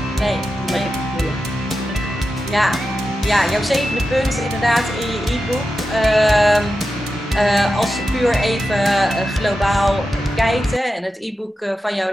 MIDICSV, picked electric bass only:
0, 0, Header, 1, 2, 480
1, 0, Start_track
1, 0, Key_signature, -1, "minor"
1, 0, Tempo, 510638
1, 1124, Time_signature, 4, 2, 24, 8
1, 10117, End_track
2, 0, Start_track
2, 0, Title_t, "Picked electric bass"
2, 0, Program_c, 0, 34
2, 0, Note_on_c, 0, 36, 98
2, 96, Note_off_c, 0, 36, 0
2, 163, Note_on_c, 0, 36, 97
2, 336, Note_off_c, 0, 36, 0
2, 412, Note_on_c, 0, 36, 88
2, 581, Note_off_c, 0, 36, 0
2, 661, Note_on_c, 0, 36, 91
2, 827, Note_off_c, 0, 36, 0
2, 893, Note_on_c, 0, 36, 81
2, 1062, Note_off_c, 0, 36, 0
2, 1120, Note_on_c, 0, 36, 92
2, 1294, Note_off_c, 0, 36, 0
2, 1373, Note_on_c, 0, 36, 93
2, 1542, Note_off_c, 0, 36, 0
2, 1600, Note_on_c, 0, 36, 94
2, 1774, Note_off_c, 0, 36, 0
2, 1835, Note_on_c, 0, 36, 90
2, 2011, Note_off_c, 0, 36, 0
2, 2081, Note_on_c, 0, 36, 97
2, 2254, Note_off_c, 0, 36, 0
2, 2314, Note_on_c, 0, 36, 83
2, 2489, Note_off_c, 0, 36, 0
2, 2557, Note_on_c, 0, 36, 85
2, 2904, Note_off_c, 0, 36, 0
2, 3036, Note_on_c, 0, 26, 86
2, 3211, Note_off_c, 0, 26, 0
2, 3267, Note_on_c, 0, 29, 86
2, 3445, Note_off_c, 0, 29, 0
2, 3512, Note_on_c, 0, 26, 93
2, 3688, Note_off_c, 0, 26, 0
2, 3761, Note_on_c, 0, 26, 92
2, 3934, Note_off_c, 0, 26, 0
2, 3994, Note_on_c, 0, 38, 92
2, 4169, Note_off_c, 0, 38, 0
2, 4241, Note_on_c, 0, 26, 83
2, 4414, Note_off_c, 0, 26, 0
2, 4489, Note_on_c, 0, 26, 96
2, 4659, Note_off_c, 0, 26, 0
2, 4722, Note_on_c, 0, 26, 80
2, 4895, Note_off_c, 0, 26, 0
2, 4959, Note_on_c, 0, 26, 97
2, 5132, Note_off_c, 0, 26, 0
2, 5199, Note_on_c, 0, 26, 93
2, 5372, Note_off_c, 0, 26, 0
2, 5435, Note_on_c, 0, 26, 95
2, 5610, Note_off_c, 0, 26, 0
2, 5679, Note_on_c, 0, 38, 95
2, 5853, Note_off_c, 0, 38, 0
2, 5917, Note_on_c, 0, 26, 102
2, 6091, Note_off_c, 0, 26, 0
2, 6148, Note_on_c, 0, 26, 85
2, 6326, Note_off_c, 0, 26, 0
2, 6388, Note_on_c, 0, 35, 93
2, 6737, Note_off_c, 0, 35, 0
2, 6877, Note_on_c, 0, 36, 97
2, 7051, Note_off_c, 0, 36, 0
2, 7114, Note_on_c, 0, 28, 97
2, 7289, Note_off_c, 0, 28, 0
2, 7354, Note_on_c, 0, 36, 98
2, 7529, Note_off_c, 0, 36, 0
2, 7596, Note_on_c, 0, 36, 95
2, 7770, Note_off_c, 0, 36, 0
2, 7840, Note_on_c, 0, 36, 102
2, 8013, Note_off_c, 0, 36, 0
2, 8083, Note_on_c, 0, 36, 89
2, 8255, Note_off_c, 0, 36, 0
2, 8326, Note_on_c, 0, 36, 90
2, 8497, Note_off_c, 0, 36, 0
2, 8558, Note_on_c, 0, 37, 87
2, 8732, Note_off_c, 0, 37, 0
2, 8797, Note_on_c, 0, 26, 93
2, 8971, Note_off_c, 0, 26, 0
2, 9041, Note_on_c, 0, 26, 87
2, 9214, Note_off_c, 0, 26, 0
2, 9280, Note_on_c, 0, 26, 95
2, 9454, Note_off_c, 0, 26, 0
2, 9520, Note_on_c, 0, 38, 92
2, 9694, Note_off_c, 0, 38, 0
2, 9762, Note_on_c, 0, 26, 93
2, 9935, Note_off_c, 0, 26, 0
2, 9999, Note_on_c, 0, 26, 85
2, 10117, Note_off_c, 0, 26, 0
2, 10117, End_track
0, 0, End_of_file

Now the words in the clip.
Nee, nee Ja, ja, jouw zevende punt inderdaad in je e-book. Uh, uh, als je puur even uh, globaal kijkt hè, en het e-book uh, van jou